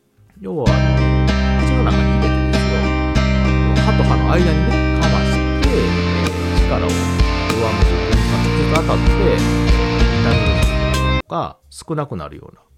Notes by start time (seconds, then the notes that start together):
0.66 C2 C3 G3 C4 D#4 G4
0.97 C4 D#4 G4
1.27 C3 G3 C4 D#4 G4
1.59 C4 D#4 G4
1.90 G3 C4 D#4 G4
2.22 C4 D#4 G4
2.53 C3 G3 C4 D#4 G4
2.83 C4 D#4 G4
3.15 C2 C3 G3 C4 D#4 G4
3.45 C4 D#4 G4
3.76 C3 G3 C4 D#4 G4
4.07 C4 D#4 G4
4.38 G3 C4 D#4 G4
4.71 C4 D#4 G4
5.02 C3 G3 C4 D#4 G4
5.33 C4 D#4 G4
5.63 F2 C3 F3 A3 C4 D4 F4 A4, kick, open hi-hat
5.95 C4 D4 A4
6.24 F3 C4 D4 A4, cross-stick, open hi-hat
6.57 C4 D4 A4, kick
6.88 F3 C4 D4 A4, open hi-hat
7.18 C3 F3 A3 C4 D4 F4 A4, kick
7.22 F2
7.49 F2 C3 F3 A3 C4 D4 F4 A4, cross-stick, open hi-hat
7.80 C4 D4 A4, kick
8.11 A#1 A#2 D3 F3 A#3 D4 A#4, kick, open hi-hat
8.16 F4
8.43 F3 A#3 D4 A#4
8.74 A#2 D3 F3 A#3 D4 A#4, cross-stick, open hi-hat
9.06 F3 A#3 D4 A#4, kick
9.36 F3 A#3 D4 A#4, open hi-hat
9.67 A#2 D3 A#3 D4 F4 A#4, kick
9.71 F3
9.99 A#2 D3 F3 A#3 D4 A#4, kick
10.03 F4
10.15 mid tom
10.31 F3 A#3 A#4 D#5, mid tom
10.46 floor tom
10.62 C2 C3 G3 C4 D#4 G4, kick, closed hi-hat
10.93 C4 D#4 G4 C5, closed hi-hat